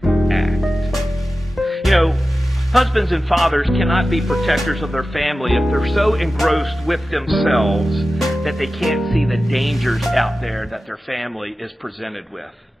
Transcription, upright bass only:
X:1
M:4/4
L:1/8
Q:"Swing" 1/4=66
K:Fdor
V:1 name="Upright bass" clef=bass
F,,,3 z C,,4 | A,,,3 z _D,,4 | E,,4 B,,,3 z |]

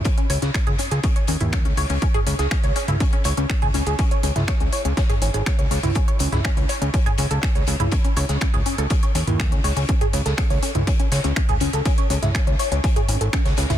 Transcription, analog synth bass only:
X:1
M:4/4
L:1/16
Q:1/4=122
K:C#m
V:1 name="Analog synth bass" clef=bass
z2 C,, C,, z C,, z C,, z2 D,, D,,2 C,, C,, C,, | z2 C,, C,, z C,, z C,, z2 C,, C,, z C,, C,, C,, | z2 C,, C,, z C,, z C,, z2 G,,, G,,, z C,, C,, C,, | z2 C,, C,, z C,, z C,, z2 C,, C,, z C,, C,, C,, |
z2 C,, C,, z C,, z C,, z2 D,, D,,2 C,, C,, C,, | z2 C,, C,, z C,, z C,, z2 C,, C,, z C,, C,, C,, | z2 C,, C,, z C,, z C,, z2 G,,, G,,, z C,, C,, C,, |]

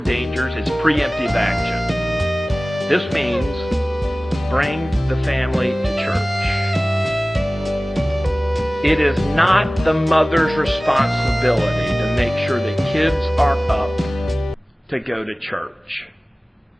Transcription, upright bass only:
X:1
M:4/4
L:1/16
Q:1/4=99
K:Gmix
V:1 name="Upright bass" clef=bass
_E,,4 _B,,,4 B,,,6 F,,2 | G,,4 D,,4 D,,6 D,,2 | C,,4 G,,4 G,,6 A,,,2 | G,,,4 D,,4 D,,4 G,,, A,,, B,,, D,, |
_E,,4 _B,,,4 B,,,6 B,,,2 | G,,4 D,,4 D,,6 ^C,,2 |]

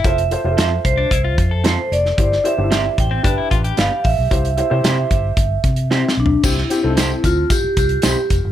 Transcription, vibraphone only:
X:1
M:4/4
L:1/8
Q:1/4=113
K:C
V:1 name="Vibraphone"
e3 c2 z c d- | d e2 g2 z f e- | e6 C D | E3 F G G2 z |]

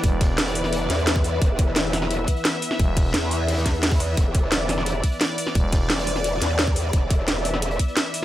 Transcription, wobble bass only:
X:1
M:4/4
L:1/8
Q:1/4=174
K:Clyd
V:1 name="Wobble bass" clef=bass
z2 E,,,3 E,,3 | E,,,4- E,,, z3 | z2 E,,6 | E,,,4- E,,, z3 |
z2 E,,,3 E,,3 | E,,,4- E,,, z3 |]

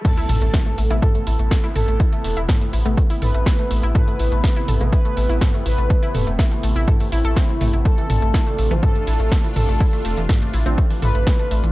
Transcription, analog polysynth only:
X:1
M:4/4
L:1/8
Q:1/4=123
K:Am
V:1 name="Analog polysynth"
A4 A3 A- | A2 z3 B3 | B4 B3 B- | B2 z3 E3 |
A4 A3 A- | A2 z3 B3 |]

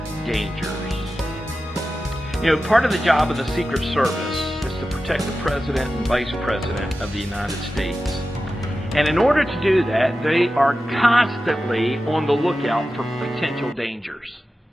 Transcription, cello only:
X:1
M:4/4
L:1/8
Q:1/4=105
K:F#mix
V:1 name="Cello" clef=bass
D,2 F,2 E, D,2 z | F,2 A,2 A,2 D2 | F,2 A, A,4 z | z4 z G,,2 F,, |
F,, G,,2 A,, B,, A,,2 G,, | G,, =A,,2 C, =D, B,,2 C, |]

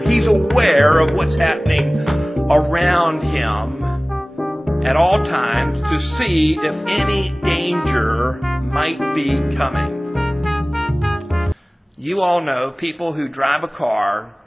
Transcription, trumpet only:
X:1
M:4/4
L:1/16
Q:"Swing 16ths" 1/4=104
K:Cm
V:1 name="Trumpet"
z16 | G z2 F z E G z3 F z G z G z | z3 A z2 B z A z B z2 A z B | G z2 F z E G z3 F z G z G z |
z3 A z2 B z A z B z A z F z |]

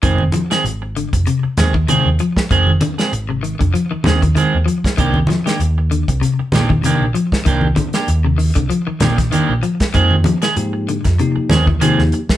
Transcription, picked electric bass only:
X:1
M:4/4
L:1/16
Q:"Swing 16ths" 1/4=97
K:Fdor
V:1 name="Picked electric bass" clef=bass
F,,,2 z2 A,,,3 F,,, z2 E,,2 z E,, z2 | F,,,2 z2 A,,,3 F,,, z2 E,,2 z E,, z2 | C,,2 z2 E,,3 C,, z2 B,,,2 z B,,, z2 | C,,2 z2 E,,3 C,, z2 B,,,2 z B,,, z2 |
F,,2 z2 A,,3 F,, z2 E,,2 z E,, z2 |]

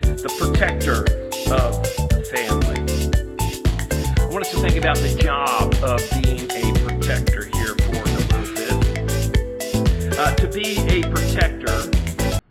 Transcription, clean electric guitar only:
X:1
M:4/4
L:1/16
Q:1/4=116
K:Ador
V:1 name="Clean electric guitar"
d z a d' e a c z d z a z3 c a | d z a d' e a c z d z a z3 c a | B z f b B f A z B z f z3 A f | B z f b B f A z B z b z B A F B |
A z e a B e G z A z e z3 G e | A z e a B e G z A z e z3 G e |]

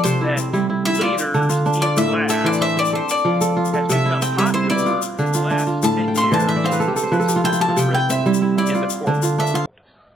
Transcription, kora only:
X:1
M:12/8
L:1/16
Q:3/8=124
K:C
V:1 name="Kora"
A2 E2 C2 E2 E4 F4 D2 F4 F2- | F2 c2 A2 c2 c4 A4 F2 A4 A2- | A2 E2 C2 E2 E4 F4 D2 F4 F2- | F2 f g f e d c e d c B A G A c B A G F E F G F- |
F z E2 C2 E2 E4 F4 D2 F4 F2 |]
V:2 name="Kora" clef=bass
C,4 z2 G,4 E2 z4 D,4 D4 | A,,4 z2 E,4 C2 z4 F,4 F4 | C,4 z2 G,4 E2 z4 D,4 D4 | A,,4 z2 E,4 C2 z4 F,4 F4 |
C,4 z2 G,4 E2 z4 D,4 D4 |]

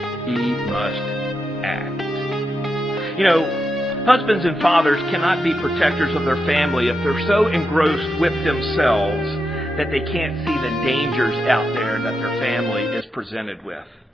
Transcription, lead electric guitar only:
X:1
M:4/4
L:1/8
Q:1/4=92
K:Dblyd
V:1 name="Lead electric guitar"
A B c2 z2 G A | A c d2 z2 E F- | F F A2 B3 A | G6- G z |
F2 A2 B2 c2 |]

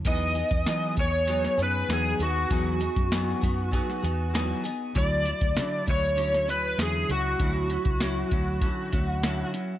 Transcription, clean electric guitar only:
X:1
M:4/4
L:1/8
Q:1/4=98
K:E
V:1 name="Clean electric guitar"
[E,F,B,DG] [B,DG] [E,F,B,DG] [B,DG] [F,B,DG] [B,DG] [E,F,B,DG] [B,DG] | [E,F,B,DG] [B,DG] [E,F,B,DG] [B,DG] [F,B,DG] [B,DG] [E,F,B,DG] [B,DG] | [=D,F,E] [F,E] [D,F,E] [F,CE] [D,F,CE] [F,CE] [D,F,CE] [F,CE] | [=D,F,CE] [F,CE] [F,CE] [F,CE] [D,F,CE] [F,CE] [D,F,CE] [F,CE] |]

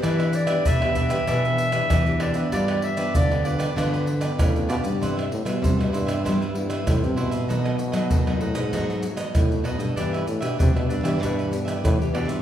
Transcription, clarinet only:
X:1
M:4/4
L:1/8
Q:1/4=97
K:C
V:1 name="Clarinet"
B d e e4 d | d e d B B2 z2 | z8 | z8 |
z8 |]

